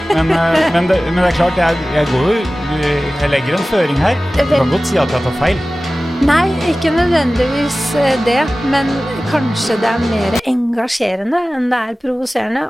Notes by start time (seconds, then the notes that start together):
Already playing: B3 E4 E5
0.00 E3 G#3
0.16 E1 E3 G#3 B3 E4, kick, ride
0.35 E3 G#3 B3 E4
0.54 E2 B2 E3 G#3 B3 E4 E5, snare, ride
0.74 E3 G#3 B3 E4
0.93 B1 E3 G#3 B3 E4, kick, ride
1.11 E3 G#3 B3 E4
1.30 B1 B2 F#3 B3 D#4 F#4 D#5, kick, ride
1.68 F#3 B3 D#4 F#4, ride
1.87 B3 D#4 F#4
2.06 B2 F#3 B3 D#4 F#4 B4, snare, ride
2.44 B1, kick, ride
2.63 B3 D#4 F#4
2.83 D#4 D#5, ride
3.00 B3 D#4 F#4
3.19 B2 F#3 B3 D#4 F#4, kick, ride
3.39 B3 D#4 F#4
3.57 B2 F#3 B3 D#4 F#4, snare, ride
3.62 D#5
3.77 B3 D#4 F#4
3.95 F#2 F#3 B3 D#4 F#4, kick, ride
4.14 B3 D#4 F#4
4.33 E2 B2 E3 G#4 G#5, kick, ride
4.72 F#4 F#5, ride
5.08 E2 B2 E3, snare, ride
5.46 E2 B2 E3, kick, ride
5.84 E2 B2 E3 E4 E5, ride
6.22 E2, kick, ride
6.59 E2 B2 E3, snare, ride
6.96 E2 B2 E3, kick, ride
7.34 A1 A2 E3 A3 C#4 C#5, kick, ride
7.72 B3 B4, ride
8.09 A2 E3 A3, snare, ride
8.46 A1 A2 E3 A3, kick, ride
8.83 A2 E3 A3, snare
9.22 A2, snare
9.60 A2 E3 A3, snare
9.82 snare
9.97 E2 A2 E3 A3
10.02 snare
10.19 snare
10.34 B2 D#3 B3 B4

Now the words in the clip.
Men, eh, men, det, men det er klart, jeg, jeg går jo Jeg legger en føring her. Du kan godt si at jeg tar feil. Nei, ikke nødvendigvis det, men kanskje det er mer engasjerende enn det er provoserende.